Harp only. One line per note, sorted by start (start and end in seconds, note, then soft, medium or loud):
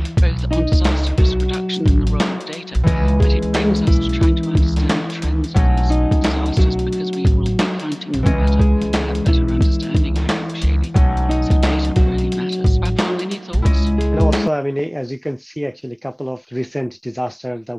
2.83 5.61 E3 medium
2.83 5.61 G#3 medium
2.83 5.57 C#4 medium
2.87 5.53 D#5 medium
5.55 8.31 F#3 medium
5.55 8.30 A3 medium
5.55 8.25 C#4 medium
5.59 8.29 D#4 medium
8.23 11.01 E3 medium
8.23 11.01 G#3 medium
8.23 10.96 C#4 medium
8.27 10.92 D#5 medium
10.94 13.70 F#3 medium
10.94 13.70 A3 medium
10.94 13.65 C#4 medium
10.98 13.68 D#4 medium
13.62 14.48 G#3 medium
13.62 14.48 C#4 medium
13.62 14.48 E4 medium
13.66 14.48 D#5 medium